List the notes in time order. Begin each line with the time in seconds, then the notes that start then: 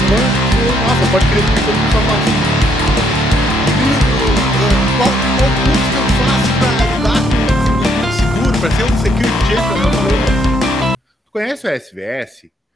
Already playing: C3 G3 C4
0.00 C2 C3 G3 C4
0.08 kick
0.15 C2 C3 G3 C4, snare, crash
0.34 C2 C3 G3 C4, crash
0.52 G1 C3 G3 C4, kick, crash
0.69 C2 C3 G3 C4, crash
0.85 F1 C3 G3 C4, snare
1.04 C3 G3 C4, snare
1.20 D1 D2 A2 D3, kick, crash
1.38 D1 D2 A2 D3, crash
1.48 kick
1.56 D1 D2 A2 D3, snare, crash
1.73 D1 D2 A2 D3, crash
1.90 D1 D2 A2 D3, kick, crash
2.08 D2 A2 D3, crash
2.25 D1 D2 A2 D3, snare, crash
2.42 D1 D2 A2 D3, crash
2.60 D1 D2 A2 D3, kick, crash
2.77 D1 D2 A2 D3, crash
2.88 kick
2.95 D1 D2 A2 D3, snare, crash
3.13 D1 D2 A2 D3, crash
3.31 A1 D2 A2 D3, kick, crash
3.48 D1 D2 A2 D3, crash
3.64 G1 D2 A2 D3, snare, crash
3.83 D2 A2 D3, crash
4.00 C2 C3 G3 C4, kick, crash
4.17 C2 C3 G3 C4, crash
4.27 kick
4.33 C2 C3 G3 C4, snare, crash
4.52 C2 C3 G3 C4, crash
4.69 C2 C3 G3 C4, kick, crash
4.87 C3 G3 C4, crash
5.04 C2 C3 G3 C4, snare, crash
5.20 C2 C3 G3 C4, crash
5.38 C2 C3 G3 C4, kick, crash
5.55 C2 C3 G3 C4, crash
5.66 kick
5.74 C2 C3 G3 C4, snare, crash
5.91 C2 C3 G3 C4, crash
6.07 G1 C3 G3 C4, kick, snare
6.25 C2 C3 G3 C4, snare
6.42 F1 C3 G3 C4, snare
6.61 C3 G3 C4, snare
6.79 D1 D2 A2 D3 F4 F5, kick, open hi-hat
6.96 D1 D2 A2 D4 D5
7.05 kick
7.13 D1 D2 A2, snare, open hi-hat
7.30 D1 D2 A2 D3, kick
7.48 D1 D2 A2 C4 C5, kick, open hi-hat
7.66 D2 A2, kick
7.82 D1 D2 A2 D3 D4 D5, snare, open hi-hat
8.01 D2 A2 F4 F5
8.19 D1 D2 A2, kick, open hi-hat
8.36 D1 D2 A2
8.45 kick
8.54 D1 D2 A2, snare, open hi-hat
8.70 D1 D2 A2 D3, kick
8.88 D1 D2 A2, kick, open hi-hat
9.05 D1 D2 A2, kick
9.23 A#1 D2 A2 D3, snare, open hi-hat
9.39 C2 C3 G3 C4, kick
9.57 C2 C3 G3 E4 E5, open hi-hat
9.75 C2 C3 G3 D4 D5
9.84 kick
9.91 C2 C3 G3, snare, open hi-hat
10.08 C2 C3 G3 C4, kick
10.19 C5
10.27 C2 C3 G3 C4 C5, kick, open hi-hat
10.44 C3 G3, kick
10.61 C2 C3 G3 C4 D4 D5, snare, open hi-hat
10.80 C3 G3 E4 E5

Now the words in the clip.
Agora tu falou, nossa, pode crer, porque quando o pessoal fala assim. Qual, qual curso que eu faço para lidar com desenvolvimento seguro, para ser um security champion? Né? Eu falei, ô meu, conhece o SVS?